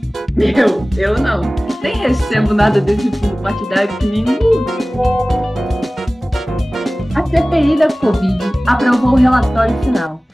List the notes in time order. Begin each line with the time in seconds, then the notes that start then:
0.02 B1, closed hi-hat
0.14 G#3 F4 B4, closed hi-hat
0.28 C#2, kick
0.40 closed hi-hat, muted conga, high conga
0.54 G#3 B3 D#4 F4 G#4 B4, closed hi-hat
0.66 snare, muted conga
0.79 B1, high conga, low conga
0.92 B1, kick, snare, closed hi-hat, low conga
1.05 C2, closed hi-hat
1.16 C#2 G#3 B3 D#4 F4, kick, closed hi-hat
1.42 G#3 B3 D#4 F4, closed hi-hat, muted conga
1.57 kick, closed hi-hat
1.68 F4, snare, muted conga
1.82 G#3 F4 G#4 B4, closed hi-hat, low conga
1.93 F4, muted fingered electric bass stroke, kick, closed hi-hat, muted conga, high conga
2.08 C#2 D#4 F4, closed hi-hat
2.19 G#3 D#4 F4 G#4 B4, kick, closed hi-hat, muted conga
2.34 C#3 G#3 B3 D#4 F4 G#4
2.46 F4, kick, open hi-hat, muted conga, high conga
2.60 C#3 G#3 B3 D#4 F4 G#4 B4, kick, closed hi-hat
2.71 C#3 B4, snare, muted conga
2.86 C#2 G#4, snare, high conga, low conga
2.97 G#4, snare, muted conga, low conga
3.12 G1, snare
3.22 G#1 F#3 A#3 C4 F4 G#4, kick, closed hi-hat, muted conga
3.38 closed hi-hat
3.44 B4 C5
3.49 closed hi-hat, muted conga
3.64 closed hi-hat
3.76 snare, muted conga
3.89 F#3 F4 A#4, closed hi-hat, low conga
4.00 D5, muted fingered electric bass stroke, kick, snare, closed hi-hat, muted conga, high conga
4.15 F#1, closed hi-hat
4.26 F#3 F4 A#4 D#5, muted fingered electric bass stroke, closed hi-hat
4.40 G#1 B4, kick
4.51 C5, closed hi-hat, muted conga, high conga
4.66 F#3 A#3 C4 F4 A#4, closed hi-hat
4.77 B4, snare, muted conga
4.93 F#1 G#4, closed hi-hat, high conga, low conga
5.03 F#1 C5, kick, closed hi-hat, low conga
5.19 G1, closed hi-hat
5.29 G#1 F#3 A#3 C4 D#4 B4, kick, closed hi-hat, muted conga
5.44 D5
5.55 F#3 A#3 C4 F4 D#5, closed hi-hat
5.70 kick, closed hi-hat
5.83 snare, muted conga
5.96 F#3 F4 A#4, closed hi-hat, low conga
6.07 muted fingered electric bass stroke, kick, closed hi-hat, muted conga, high conga
6.21 F#1 C4 F4, closed hi-hat
6.32 F#3 C4 F4 A#4 D5, kick, closed hi-hat
6.47 G#1 F#3 A#3 C4 F4 C5, closed hi-hat
6.59 D#5, kick, closed hi-hat, high conga
6.72 F#3 A#3 C4 F4 A#4 D5, closed hi-hat
6.83 C5 D5, snare, muted conga
6.99 F#1 D5, high conga, low conga
7.10 B1 D#5, snare, closed hi-hat, muted conga, low conga
7.25 C2 C5, closed hi-hat
7.35 C#2 G#3 B3 D#4 F4 C#5, kick, closed hi-hat, muted conga
7.52 D5, closed hi-hat
7.61 C#5, closed hi-hat, muted conga
7.76 D5, closed hi-hat
7.87 C#5, snare
8.02 G#3 F4 B4 C#5, closed hi-hat, low conga
8.13 F5, muted fingered electric bass stroke, kick, snare, closed hi-hat, muted conga, high conga
8.28 B1 D#5, closed hi-hat
8.39 G#3 F4 B4 C#5, muted fingered electric bass stroke, closed hi-hat, muted conga
8.54 C#2 B4, kick, closed hi-hat
8.65 C#5, closed hi-hat, high conga
8.79 G#3 B3 D#4 F4 G#4 B4, closed hi-hat
8.92 C#5, snare
9.05 B1 B4, high conga, low conga
9.16 B1 D5, kick, closed hi-hat, low conga
9.31 C2 C#5, closed hi-hat
9.42 C#2 G#3 B3 D#4 G#4 B4, kick, closed hi-hat
9.57 G#4, closed hi-hat
9.67 G#3 B3 D#4 F4 B4, closed hi-hat
9.82 G#4, kick, closed hi-hat, high conga
9.93 B4, snare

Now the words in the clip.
Meu, eu não. Nem recebo nada desse fundo partidário que nem Lula. A CPI da Covid aprovou o relatório final,